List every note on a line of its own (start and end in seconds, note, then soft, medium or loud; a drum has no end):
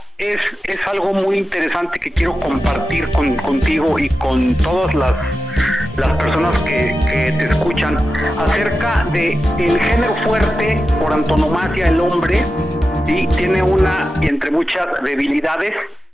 0.22 closed hi-hat medium
0.71 closed hi-hat medium
1.19 closed hi-hat soft
1.68 closed hi-hat medium
2.16 2.46 G1 medium
2.16 4.07 A#3 medium
2.16 4.06 G4 medium
2.16 4.07 D5 medium
2.16 kick loud
2.16 closed hi-hat medium
2.29 muted conga soft
2.40 open hi-hat medium
2.53 2.73 A#1 medium
2.53 high conga medium
2.64 kick loud
2.64 snare loud
2.64 closed hi-hat medium
2.64 muted conga soft
2.77 high conga medium
2.89 3.09 A#1 medium
2.89 open hi-hat medium
2.89 low conga medium
3.13 kick loud
3.13 closed hi-hat medium
3.27 3.35 G1 medium
3.27 muted conga soft
3.37 3.57 G2 medium
3.37 open hi-hat medium
3.37 high conga medium
3.61 3.73 G2 medium
3.61 kick loud
3.61 snare loud
3.61 closed hi-hat medium
3.61 muted conga soft
3.61 high conga medium
3.74 high conga soft
3.74 low conga medium
3.86 3.97 F2 medium
3.86 open hi-hat medium
3.86 high conga medium
3.86 low conga medium
4.00 4.09 A#1 medium
4.10 4.40 C2 medium
4.10 6.01 G3 medium
4.10 6.01 F4 medium
4.10 6.01 C5 medium
4.10 kick medium
4.10 closed hi-hat medium
4.23 muted conga soft
4.35 open hi-hat medium
4.47 4.67 D2 medium
4.47 high conga medium
4.59 kick loud
4.59 snare loud
4.59 closed hi-hat medium
4.59 muted conga soft
4.71 muted conga soft
4.71 high conga medium
4.83 5.03 D2 medium
4.83 open hi-hat medium
4.83 low conga medium
5.07 kick loud
5.07 closed hi-hat medium
5.07 muted conga soft
5.21 5.30 C2 loud
5.21 muted conga soft
5.32 5.51 C3 medium
5.32 open hi-hat medium
5.32 high conga medium
5.56 5.66 C3 medium
5.56 kick loud
5.56 snare medium
5.56 closed hi-hat medium
5.56 muted conga soft
5.56 high conga medium
5.67 muted conga soft
5.67 high conga medium
5.67 low conga medium
5.80 5.91 A#2 medium
5.80 open hi-hat medium
5.80 high conga medium
5.80 low conga medium
5.94 6.02 D2 medium
6.04 6.34 D#2 loud
6.04 6.25 D3 medium
6.04 6.25 G3 medium
6.04 7.71 A#3 medium
6.04 6.26 A#3 medium
6.04 6.26 D#4 loud
6.04 7.71 G4 medium
6.04 7.71 D#5 medium
6.04 kick loud
6.04 closed hi-hat medium
6.04 muted conga soft
6.17 muted conga soft
6.28 7.11 D#3 medium
6.28 7.11 G3 medium
6.28 7.11 A#3 medium
6.28 7.12 D#4 medium
6.28 open hi-hat medium
6.41 6.61 F2 medium
6.41 high conga medium
6.53 kick loud
6.53 snare loud
6.53 closed hi-hat medium
6.53 muted conga soft
6.65 muted conga soft
6.65 high conga medium
6.76 6.97 F2 loud
6.76 open hi-hat medium
6.76 low conga medium
7.01 kick loud
7.01 closed hi-hat medium
7.01 muted conga soft
7.14 7.23 D#2 loud
7.14 muted conga soft
7.25 7.45 D#3 loud
7.25 open hi-hat medium
7.25 high conga medium
7.49 7.70 D3 medium
7.49 7.60 D#3 loud
7.49 7.70 G3 medium
7.49 7.71 A#3 medium
7.49 7.71 D#4 medium
7.49 kick loud
7.49 snare medium
7.49 closed hi-hat medium
7.49 muted conga soft
7.49 high conga medium
7.61 high conga medium
7.61 low conga medium
7.73 7.84 D2 medium
7.73 8.15 D3 medium
7.73 8.15 A3 medium
7.73 9.88 A3 medium
7.73 8.16 C4 medium
7.73 9.88 F4 medium
7.73 8.16 F4 medium
7.73 9.88 D5 medium
7.73 open hi-hat medium
7.73 high conga medium
7.73 low conga medium
7.88 7.99 C2 medium
7.99 8.36 D2 loud
7.99 kick loud
7.99 closed hi-hat medium
8.21 9.04 D3 medium
8.21 9.05 A3 medium
8.21 9.05 C4 medium
8.21 9.05 F4 medium
8.21 open hi-hat medium
8.35 8.55 F2 medium
8.35 high conga medium
8.46 kick loud
8.46 snare loud
8.46 closed hi-hat medium
8.46 muted conga soft
8.59 muted conga soft
8.59 high conga medium
8.71 8.90 F2 medium
8.71 open hi-hat medium
8.71 low conga loud
8.95 kick loud
8.95 closed hi-hat medium
9.08 9.17 D3 medium
9.08 muted conga soft
9.19 open hi-hat medium
9.19 high conga medium
9.33 9.42 D3 medium
9.43 9.64 D3 medium
9.43 9.64 A3 medium
9.43 9.64 C4 medium
9.43 9.65 F4 loud
9.43 kick loud
9.43 snare medium
9.43 muted conga soft
9.43 high conga medium
9.55 9.66 F1 medium
9.55 high conga medium
9.55 low conga medium
9.67 9.79 G1 medium
9.67 9.88 D3 medium
9.67 9.88 A3 medium
9.67 9.89 C4 medium
9.67 9.89 F4 medium
9.67 snare medium
9.67 high conga medium
9.67 low conga medium
9.81 9.90 F1 medium
9.81 snare medium
9.91 10.02 G1 loud
9.91 10.33 D3 medium
9.91 10.33 G3 medium
9.91 10.34 A#3 medium
9.91 10.34 F4 medium
9.91 kick loud
9.91 crash medium
9.91 muted conga soft
10.04 closed hi-hat medium
10.04 muted conga soft
10.17 open hi-hat medium
10.29 10.48 G1 loud
10.29 closed hi-hat soft
10.29 high conga medium
10.40 10.82 D3 medium
10.40 10.82 G3 medium
10.40 10.82 A#3 medium
10.40 10.82 F4 loud
10.40 kick loud
10.40 snare loud
10.53 closed hi-hat medium
10.53 muted conga soft
10.53 high conga medium
10.64 10.84 D2 medium
10.64 open hi-hat medium
10.64 low conga loud
10.77 closed hi-hat soft
10.88 11.30 D3 medium
10.88 11.30 G3 medium
10.88 11.30 A#3 medium
10.88 11.30 F4 medium
10.88 kick loud
10.88 closed hi-hat medium
10.88 muted conga soft
11.00 11.11 A#1 medium
11.00 closed hi-hat soft
11.00 muted conga soft
11.12 open hi-hat medium
11.12 high conga medium
11.26 11.35 D2 medium
11.26 closed hi-hat soft
11.37 11.60 A#4 medium
11.37 kick loud
11.37 snare loud
11.37 high conga medium
11.49 closed hi-hat medium
11.49 muted conga soft
11.49 high conga medium
11.49 low conga medium
11.61 11.81 A#1 medium
11.61 12.08 G4 medium
11.61 open hi-hat medium
11.61 high conga medium
11.74 closed hi-hat soft
11.85 11.96 C2 loud
11.85 12.27 D#3 medium
11.85 12.27 A#3 medium
11.85 12.27 D4 medium
11.85 12.27 F4 loud
11.85 kick loud
11.85 closed hi-hat medium
11.98 closed hi-hat medium
11.98 muted conga soft
12.10 open hi-hat medium
12.22 12.42 C2 medium
12.22 closed hi-hat soft
12.22 high conga medium
12.33 12.75 D#3 medium
12.33 12.75 A#3 medium
12.33 12.76 D4 medium
12.33 12.76 F4 loud
12.33 kick loud
12.33 snare loud
12.33 muted conga soft
12.46 closed hi-hat soft
12.46 muted conga soft
12.46 high conga medium
12.57 12.77 F2 medium
12.57 open hi-hat medium
12.57 low conga medium
12.71 closed hi-hat soft
12.82 13.23 D#3 medium
12.82 13.23 A#3 medium
12.82 13.24 D4 medium
12.82 13.24 F4 medium
12.82 kick loud
12.82 closed hi-hat medium
12.82 muted conga soft
12.94 13.04 D2 medium
12.94 closed hi-hat soft
12.94 muted conga soft
13.05 open hi-hat medium
13.05 high conga medium
13.20 13.29 F2 medium
13.20 closed hi-hat soft
13.29 13.54 D5 medium
13.29 kick loud
13.29 snare medium
13.29 muted conga soft
13.29 high conga medium
13.42 closed hi-hat medium
13.42 muted conga soft
13.42 high conga medium
13.42 low conga medium
13.53 13.74 D2 medium
13.53 13.78 G4 medium
13.53 open hi-hat medium
13.53 high conga medium
13.67 closed hi-hat soft
13.78 13.89 D#2 loud
13.78 14.20 D#3 medium
13.78 14.20 A#3 medium
13.78 14.20 D4 medium
13.78 14.21 G4 loud
13.78 kick loud
13.78 closed hi-hat medium
13.78 muted conga soft
13.91 closed hi-hat medium
13.91 muted conga soft
14.02 open hi-hat medium
14.15 14.28 D#2 loud
14.15 closed hi-hat soft
14.15 high conga medium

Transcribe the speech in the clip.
es, es algo muy interesante que quiero compartir con, contigo y con todas las las personas que, que te escuchan acerca de el género fuerte por antonomasia el hombre sí tiene una entre muchas debilidades